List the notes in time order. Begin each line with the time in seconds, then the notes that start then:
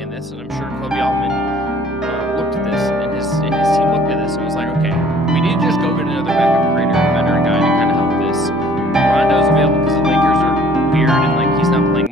Already playing: G1 G3 A3 A#3 D4 G4 A#4
0.50 C2
0.70 A#3
0.91 D4 G5
1.12 G3
1.29 D4 F5
1.48 G4
1.66 A#3
1.85 G4
2.02 G#4 A#4 C5 D#5
2.20 G4
2.38 A#3
2.56 G3
2.72 C2 G4 A#4 D5
2.93 A#3
3.12 D4
3.31 D#3
3.51 D4 D5 D#5 G5
3.71 D#4
3.88 A#3
4.05 D#4
4.24 F4
4.39 D#4
4.56 A#3
4.74 D#3
4.91 E1 E2
5.10 B3
5.28 D4 B5
5.45 F#3
5.61 D4 A5
5.79 F#4
5.95 B3
6.11 F#4
6.28 G4 D5 E5 G5
6.46 F#4
6.63 B3
6.77 F#3
6.93 E1 E2 B4 D5 F#5
7.11 B3
7.27 D4
7.44 G3
7.54 C#6
7.60 D4 F#5 G5 B5
7.77 G4
7.93 B3
8.10 G4
8.29 A4
8.45 G4
8.62 B3
8.77 G3
8.94 C2 D5 D#5 G5
9.13 C4
9.29 D4
9.48 D#3
9.67 D4
9.86 D#4
10.05 C4 G5 D6
10.23 D#4
10.40 F4
10.56 D#4
10.74 C4
10.92 D#3
11.07 C2 F5 C6
11.26 A#3
11.44 D4
11.60 F3
11.77 D4
11.95 F4